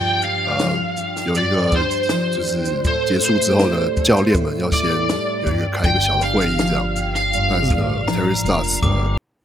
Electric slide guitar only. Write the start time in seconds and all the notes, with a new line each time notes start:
Already playing: G5
0.24 F5
1.37 D5
1.76 C5
2.87 C5
3.24 C5
4.73 D5
5.85 G5
6.23 F5
7.16 F5